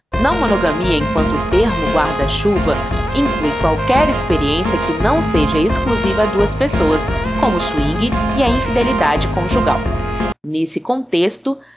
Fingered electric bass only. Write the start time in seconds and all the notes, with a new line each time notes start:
0.13 F1
0.83 G#1
1.18 F1
1.52 F1
2.21 G#1
2.56 F1
2.91 F1
3.60 G#1
3.95 F1
4.30 F1
5.00 G#1
5.35 F1
5.70 F1
6.39 G#1
6.73 F1
7.08 F1
7.78 G#1
8.12 F1
8.47 F1
9.16 G#1
9.51 F1
9.85 F1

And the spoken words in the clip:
não monogamia enquanto termo guarda-chuva inclui qualquer experiência que não seja exclusiva a duas pessoas, como o swing e a infidelidade conjugal. Nesse contexto,